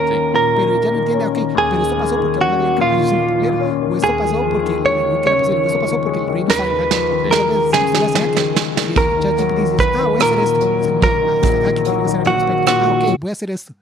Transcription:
Already playing: grand piano D#2 D#3 A#3 C#4, clean electric guitar A#4
0.15 grand piano D#3
0.34 grand piano A#2, clean electric guitar A#4
0.55 grand piano D#3
0.75 grand piano A#3
0.94 grand piano D#3
1.13 grand piano C#4
1.35 grand piano D#3
1.55 grand piano D#2, clean electric guitar G#4
1.75 grand piano D#3
1.96 grand piano A#3
2.18 grand piano D#3
2.36 grand piano C#4
2.41 clean electric guitar F#4
2.58 grand piano D#3
2.78 grand piano A#2, clean electric guitar F4
2.98 grand piano D#3
3.19 grand piano A#3
3.40 grand piano D#3
3.60 grand piano C#4
3.82 grand piano D#3
4.02 grand piano D#2, clean electric guitar G#4
4.22 grand piano D#3
4.43 grand piano F3
4.63 grand piano D#3
4.84 grand piano G#3, clean electric guitar C#5
5.06 grand piano D#3
5.26 grand piano C#3, clean electric guitar C#5
5.46 grand piano D#3
5.66 grand piano F3
5.87 grand piano D#3
6.06 grand piano G#3
6.28 grand piano D#3
6.48 grand piano D#2, clean electric guitar B4, snare
6.70 grand piano D#3
6.90 grand piano F3, snare
7.10 grand piano D#3
7.30 grand piano G#3, clean electric guitar A#4, snare
7.52 grand piano D#3
7.73 grand piano C#3, clean electric guitar G#4, snare
7.95 grand piano D#3, snare
8.14 grand piano F3, snare
8.34 grand piano D#3, snare
8.54 grand piano G#3, snare
8.75 grand piano D#3, snare
8.96 grand piano D#2, clean electric guitar A#4, kick, closed hi-hat
9.17 grand piano D#3
9.38 grand piano F#3, closed hi-hat
9.58 grand piano D#3
9.78 clean electric guitar B4, kick, closed hi-hat
10.00 grand piano D#3
10.19 grand piano A#2, clean electric guitar A#4, cross-stick, closed hi-hat
10.40 grand piano D#3
10.61 grand piano F#3, closed hi-hat
10.82 grand piano D#3
11.02 grand piano A#3, clean electric guitar A#4, kick, closed hi-hat
11.22 grand piano D#3
11.42 grand piano A#1, kick, closed hi-hat
11.64 grand piano D#3
11.85 grand piano F#3, closed hi-hat
12.06 grand piano D#3
12.25 grand piano A#3, clean electric guitar F#4, closed hi-hat
12.47 grand piano D#3
12.66 grand piano A#2, clean electric guitar F#4, cross-stick, closed hi-hat
12.87 grand piano D#3
13.07 grand piano F#3, closed hi-hat

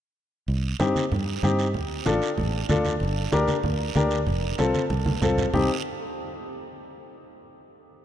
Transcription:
0.48 fingered electric bass C2, long guiro
0.79 fingered electric bass G2, upright piano C4 D#4 G4, high conga, short guiro
0.96 high conga, short guiro
1.12 fingered electric bass G2, high conga, low conga, long guiro
1.27 high conga
1.43 fingered electric bass G2, upright piano C4 D#4 G4, high conga, short guiro
1.59 short guiro
1.74 fingered electric bass D2, low conga, long guiro
2.06 fingered electric bass A1, upright piano D4 F4 A4, high conga, short guiro
2.22 short guiro
2.38 fingered electric bass A1, high conga, low conga, long guiro
2.53 high conga
2.69 fingered electric bass D2, upright piano D4 F4 A4, high conga, low conga, short guiro
2.85 high conga, short guiro
3.00 fingered electric bass G1, long guiro
3.32 fingered electric bass D2, upright piano D4 G4 A#4, high conga, short guiro
3.48 high conga, short guiro
3.63 fingered electric bass D2, high conga, low conga, long guiro
3.80 high conga
3.95 fingered electric bass D2, upright piano D4 G4 A#4, high conga, short guiro
4.11 short guiro
4.27 fingered electric bass F1, low conga, long guiro
4.58 fingered electric bass C2, upright piano C4 F4 A4, high conga, short guiro
4.74 high conga, short guiro
4.90 fingered electric bass C2, high conga, long guiro
5.06 high conga
5.22 fingered electric bass C2, upright piano C4 F4 A4, low conga, short guiro
5.38 low conga, short guiro
5.53 fingered electric bass C2, upright piano C4 D#4 G4, low conga, long guiro

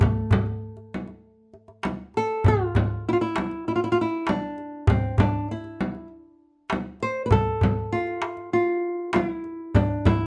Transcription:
Already playing: nylon-string guitar A3
0.01 darbuka dum, frame drum
0.31 darbuka dum, frame drum
0.46 darbuka ka
0.77 darbuka ka
0.94 frame drum
1.08 darbuka ka
1.54 darbuka ka
1.68 darbuka ka
1.83 darbuka tek, frame drum
2.14 nylon-string guitar A4, darbuka ka
2.44 nylon-string guitar F4, darbuka dum, frame drum
2.75 darbuka dum, frame drum
3.09 nylon-string guitar E4
3.13 nylon-string guitar F4
3.21 nylon-string guitar E4, darbuka ka
3.36 darbuka tek, frame drum
3.51 darbuka ka
3.68 nylon-string guitar E4
3.76 nylon-string guitar F4
3.84 nylon-string guitar E4
3.92 nylon-string guitar F4
4.01 nylon-string guitar E4
4.27 nylon-string guitar D4, darbuka tek, frame drum
4.58 darbuka ka
4.87 nylon-string guitar C4, darbuka dum, frame drum
5.18 nylon-string guitar D4, darbuka dum, frame drum
5.51 nylon-string guitar E4
5.64 darbuka ka
5.81 frame drum
5.95 darbuka ka
6.70 darbuka tek, frame drum
7.00 nylon-string guitar C5, darbuka ka
7.26 nylon-string guitar B4
7.31 nylon-string guitar A4, darbuka dum, frame drum
7.61 darbuka dum, frame drum
7.92 nylon-string guitar F4
8.07 darbuka ka
8.22 darbuka tek
8.37 darbuka ka
8.53 nylon-string guitar F4
9.13 nylon-string guitar F4, darbuka tek, frame drum
9.25 nylon-string guitar E4
9.44 darbuka ka
9.75 nylon-string guitar D4, darbuka dum, frame drum
10.05 nylon-string guitar E4, darbuka dum, frame drum
10.21 darbuka ka

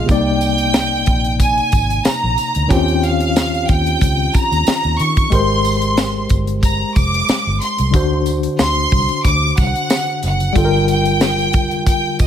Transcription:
Already playing: tine electric piano C#3 B3 F4 D#5
0.06 fingered electric bass C2, tine electric piano C3 A#3 D#4, kick, closed hi-hat, tambourine
0.10 tine electric piano D5, violin section G5
0.41 closed hi-hat, tambourine
0.58 closed hi-hat
0.74 snare, closed hi-hat, tambourine
1.06 fingered electric bass A#1, kick, closed hi-hat
1.24 closed hi-hat
1.39 violin section G#5, kick, closed hi-hat, tambourine
1.57 closed hi-hat
1.72 fingered electric bass G#1, kick, closed hi-hat, tambourine
1.90 closed hi-hat
2.05 violin section A#5, muted fingered electric bass stroke, snare, closed hi-hat, tambourine
2.23 fingered electric bass A#1
2.38 closed hi-hat, tambourine
2.55 fingered electric bass D2, closed hi-hat
2.68 fingered electric bass D#2, tine electric piano D#3 C#4 F4 G4, kick, closed hi-hat, tambourine
2.72 tine electric piano C4, violin section G5
2.88 closed hi-hat
3.03 violin section F5, closed hi-hat, tambourine
3.20 closed hi-hat
3.36 snare, closed hi-hat, tambourine
3.54 closed hi-hat
3.69 fingered electric bass D#2, violin section G5, kick, closed hi-hat, tambourine
3.87 closed hi-hat
4.01 fingered electric bass C#2, kick, closed hi-hat, tambourine
4.34 violin section A#5, muted fingered electric bass stroke, kick, closed hi-hat, tambourine
4.52 fingered electric bass D#2, closed hi-hat
4.67 muted fingered electric bass stroke, snare, closed hi-hat, tambourine
4.84 fingered electric bass D#2, closed hi-hat
4.99 fingered electric bass D#3, violin section C#6, closed hi-hat, tambourine
5.17 kick, closed hi-hat
5.30 fingered electric bass G#1, tine electric piano G#3 G4 A#4, kick, closed hi-hat
5.34 tine electric piano C5, violin section C6
5.65 closed hi-hat, tambourine
5.82 closed hi-hat
5.97 snare, closed hi-hat, tambourine
6.29 fingered electric bass G1, kick, closed hi-hat, tambourine
6.47 closed hi-hat
6.63 violin section A#5, kick, closed hi-hat, tambourine
6.96 fingered electric bass F1, violin section D6, kick, closed hi-hat, tambourine
7.14 closed hi-hat
7.29 muted fingered electric bass stroke, snare, closed hi-hat, tambourine
7.47 fingered electric bass G1
7.61 violin section C6, closed hi-hat, tambourine
7.78 fingered electric bass C2, closed hi-hat
7.91 fingered electric bass D2, tine electric piano D3 D4 F#4, kick, closed hi-hat, tambourine
7.96 tine electric piano C5
8.26 closed hi-hat, tambourine
8.43 closed hi-hat
8.59 fingered electric bass D2, violin section C6, snare, closed hi-hat, tambourine
8.91 fingered electric bass C2, kick, open hi-hat
9.09 closed hi-hat
9.25 fingered electric bass D2, violin section D6, kick, closed hi-hat, tambourine
9.57 fingered electric bass C2, violin section F#5, kick, closed hi-hat, tambourine
9.76 closed hi-hat
9.90 snare, closed hi-hat, tambourine
10.07 closed hi-hat
10.23 fingered electric bass F#1, violin section F#5, closed hi-hat, tambourine
10.40 closed hi-hat
10.53 fingered electric bass G1, tine electric piano D3 G3 F4, violin section G5, kick, closed hi-hat, tambourine
10.58 tine electric piano A4
10.65 tine electric piano A#4
10.88 violin section G5, closed hi-hat, tambourine
11.05 closed hi-hat
11.21 snare, closed hi-hat, tambourine
11.39 closed hi-hat
11.53 fingered electric bass F1, kick, closed hi-hat, tambourine
11.71 closed hi-hat
11.86 violin section G5, kick, closed hi-hat, tambourine
12.19 fingered electric bass F1, violin section D#5, kick, closed hi-hat, tambourine

